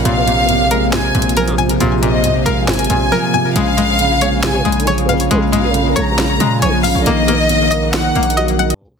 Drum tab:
HH |x-----------x-----------x-----------x-----------x-----------x---x---x---x-----x-----x-----x-----|x-----------x-----------x-----------x-----------x--x--x--x--x-----------------------------------|x-----------x-----------x-----------x-----------x-----------x---x---x---x-----x-----x-----x-----|x-----------x-----------x-----------x-----------x-----------x-----------x-----------o-----------|
SD |------------------------------------------------o-----------------------------------------------|------------------------------------------------o-----------------------------------------------|------------------------------------------------o-----------------------------------------------|------------------------------------------------o-----------------------------------------------|

HH |x-----------x-----------x-----------x-----------x-----------x---x---x---x-----x-----x-----x-----|
SD |------------------------------------------------o-----------------------------------------------|